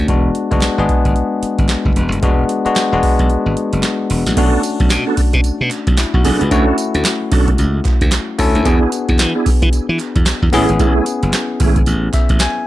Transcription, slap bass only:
0.08 0.29 E1 loud
0.52 0.60 F#1 medium
0.78 0.86 G#1 medium
1.05 1.13 G#1 medium
1.43 muted slap bass stroke soft
1.59 1.67 G#1 medium
1.85 1.94 F#1 medium
1.96 2.09 E1 medium
2.12 2.20 F#1 medium
2.23 2.44 E1 loud
2.66 muted slap bass stroke soft
2.93 3.01 E1 medium
3.19 3.28 B1 medium
3.46 3.54 G#1 medium
3.73 3.81 F#1 medium
4.10 4.23 E1 medium
4.26 4.35 A1 medium
4.37 4.50 B1 loud
4.80 4.88 B1 medium
4.90 5.03 B2 loud
5.18 muted slap bass stroke soft
5.33 5.42 B2 loud
5.44 muted slap bass stroke soft
5.61 5.69 B2 medium
5.87 5.95 B1 loud
6.14 6.22 B1 loud
6.25 6.37 B1 medium
6.41 6.49 C#2 medium
6.51 6.64 D2 loud
6.95 7.03 D2 medium
7.32 7.53 B1 medium
7.59 7.79 C#2 loud
8.01 8.10 D2 medium
8.39 8.52 D2 medium
8.55 8.63 D2 loud
8.66 8.78 E2 loud
9.09 9.17 E2 loud
9.19 9.32 E3 loud
9.46 muted slap bass stroke medium
9.62 9.70 E3 loud
9.73 muted slap bass stroke soft
9.89 9.97 E3 medium
10.16 10.24 E2 loud
10.42 10.51 E2 loud
10.53 10.66 A1 medium
10.69 10.77 G#1 medium
10.80 10.92 A1 loud
11.23 11.31 F#1 medium
11.60 11.81 G#1 medium
11.87 12.08 A1 loud
12.30 12.38 A1 medium

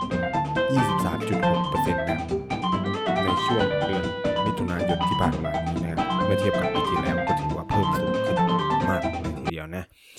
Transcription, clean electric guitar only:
0.11 0.21 C5 medium
0.23 0.32 F5 medium
0.33 0.43 A5 medium
0.77 0.86 A5 medium
0.89 0.97 C6 medium
1.32 1.41 F5 medium
1.43 1.52 A5 medium
1.54 1.63 C6 medium
1.64 1.74 C6 medium
1.75 1.84 A5 medium
1.86 1.96 C5 medium
1.98 2.06 E5 medium
2.09 2.18 G5 medium
2.51 2.61 G5 medium
2.64 2.72 C6 medium
3.06 3.15 E5 medium
3.16 3.26 G5 medium
3.28 3.36 C6 medium
3.38 3.48 C6 medium
3.48 3.58 G5 medium
3.59 3.69 B4 medium
3.71 3.79 D5 medium
3.81 3.91 G5 medium
4.24 4.34 D5 medium
4.36 4.45 B5 medium
4.79 4.88 D5 medium
4.89 4.99 G5 medium
5.01 5.10 B5 medium
5.12 5.22 B5 medium
5.23 muted clean electric guitar stroke loud
5.33 muted clean electric guitar stroke medium
5.45 5.53 E5 medium
5.54 5.64 G5 medium
5.98 6.08 G5 medium
6.10 6.19 C6 medium
6.53 6.62 E5 medium
6.64 6.74 G5 medium
6.75 6.84 C6 medium
6.85 6.95 C6 medium
6.96 7.05 G5 medium
7.06 7.16 C5 medium
7.18 7.27 F5 medium
7.27 7.38 A5 medium
7.71 7.82 A5 medium
7.83 7.92 C6 medium
8.27 muted clean electric guitar stroke medium
8.37 8.47 A5 medium
8.49 8.58 C6 medium
8.59 8.69 C6 medium
8.70 8.79 A5 loud
8.81 8.91 C5 medium
8.93 9.02 E5 medium
9.03 9.13 G5 medium

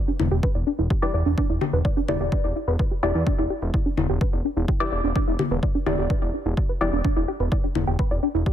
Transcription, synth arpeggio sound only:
0.08 0.11 D4 medium
0.20 0.27 E4 medium
0.31 0.37 G4 loud
0.43 0.51 B4 medium
0.55 0.60 D5 medium
0.67 0.72 D4 medium
0.79 0.84 E4 medium
0.90 0.96 G4 medium
1.02 1.05 B4 medium
1.14 1.19 D5 medium
1.26 1.31 D4 medium
1.38 1.46 D4 medium
1.50 1.55 E4 medium
1.61 1.64 G4 loud
1.73 1.78 B4 medium
1.85 1.90 D5 medium
1.97 2.00 D4 medium
2.09 2.16 E4 medium
2.20 2.26 G4 loud
2.32 2.40 B4 medium
2.44 2.49 D5 medium
2.56 2.59 E4 medium
2.68 2.73 B4 loud
2.79 2.85 B4 medium
2.91 2.94 G4 medium
3.03 3.06 E5 medium
3.15 3.23 E4 medium
3.27 3.35 D4 medium
3.39 3.44 E4 loud
3.50 3.53 G4 medium
3.62 3.67 B4 medium
3.74 3.79 D5 medium
3.86 3.89 D4 medium
3.97 4.05 E4 medium
4.09 4.15 G4 loud
4.21 4.29 B4 medium
4.33 4.38 D5 medium
4.45 4.50 D4 medium
4.57 4.62 E4 medium
4.68 4.74 G4 medium
4.80 4.83 B4 medium
4.92 4.97 D5 medium
5.04 5.09 D4 medium
5.16 5.23 D4 medium
5.28 5.33 E4 loud
5.39 5.42 G4 loud
5.51 5.56 B4 medium
5.63 5.68 D5 medium
5.75 5.78 D4 medium
5.87 5.94 E4 medium
5.98 6.04 G4 loud
6.10 6.18 B4 medium
6.22 6.27 D5 medium
6.34 6.39 D4 medium
6.46 6.51 E4 medium
6.57 6.63 G4 medium
6.69 6.72 B4 medium
6.81 6.86 D5 medium
6.93 6.98 D4 medium
7.05 7.12 D4 medium
7.17 7.22 E4 loud
7.28 7.31 G4 loud
7.40 7.45 B4 medium
7.52 7.57 D5 medium
7.64 7.67 D4 medium
7.75 7.83 E4 medium
7.87 7.93 G4 loud
7.99 8.07 B4 medium
8.11 8.16 D5 medium
8.23 8.28 D4 medium
8.35 8.40 E4 medium
8.46 8.52 G4 medium

